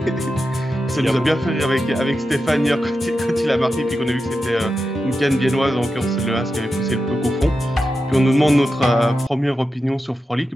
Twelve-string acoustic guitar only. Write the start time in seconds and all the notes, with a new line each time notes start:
Already playing: C3 E4 C5
0.01 G3
0.18 C5
0.36 C3
0.54 E4
0.72 G3
0.88 C5
1.07 C3
1.24 E4
1.42 G3
1.60 C5
1.78 A#3
1.96 F4
2.13 C4
2.31 A#4
2.48 A#3
2.66 F4
2.84 C4
3.01 A#4
3.19 A#3
3.36 F4
3.55 C4
3.73 A#4
3.90 A#3
4.08 F4
4.25 C4
4.43 A#4
4.60 G3
4.78 B3
4.95 D4
5.13 A4
5.30 G3
5.48 B3
5.65 D4
5.83 A4
6.01 G3
6.19 B3
6.36 D4
6.54 A4
6.72 G3
6.90 B3
7.07 D4
7.25 A4
7.42 C3 C5
7.77 E4
8.12 G3
8.47 C4
8.83 C3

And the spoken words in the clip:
Ça nous a, bien fait rire avec, avec Stéphane hier quand il, a marqué, puis qu'on a vu que c'était euh, une canne biennoise, en l'occurrence c'est le As qui avait poussé le puck au fond. Puis on nous demande notre euh, première opinion sur Frolic.